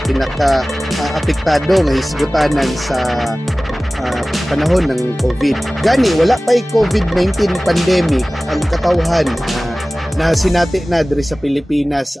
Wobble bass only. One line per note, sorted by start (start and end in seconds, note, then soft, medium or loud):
0.05 0.25 D2 medium
0.26 0.36 E1 medium
0.37 1.21 D2 loud
1.23 1.43 D2 medium
1.44 1.64 D2 medium
1.66 2.07 D2 loud
2.09 2.93 A1 loud
2.94 3.25 D2 loud
3.48 3.68 D2 loud
3.69 3.78 E1 loud
3.80 4.64 D2 loud
4.66 4.86 D2 loud
5.52 6.36 D2 loud
6.80 6.89 A1 loud
6.91 7.10 D2 loud
7.12 7.21 E1 loud
7.23 8.07 D2 loud
8.09 8.28 D2 medium
8.30 8.71 D2 loud
8.73 8.93 D2 loud
8.94 9.36 D2 loud
9.37 9.68 F1 medium
9.69 10.13 D2 loud
10.13 10.32 C#2 loud
10.34 10.54 D1 loud